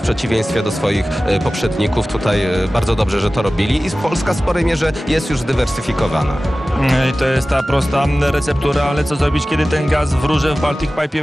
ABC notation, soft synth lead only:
X:1
M:4/4
L:1/16
Q:1/4=131
K:Abdor
V:1 name="Soft synth lead"
z2 B d3 e2 e2 g4 d2 | e12 z4 | z16 | d'4 e'4 d'4 e'4 |
f'4 d'2 d'8 z2 | d'4 e'4 d'4 e'4 |]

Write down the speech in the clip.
w przeciwieństwie do swoich e, poprzedników. Tutaj e, bardzo dobrze, że to robili i Polska w sporej mierze jest już zdywersyfikowana. I To jest ta prosta receptura, ale co zrobić, kiedy ten gaz w rurze w Baltic Pipe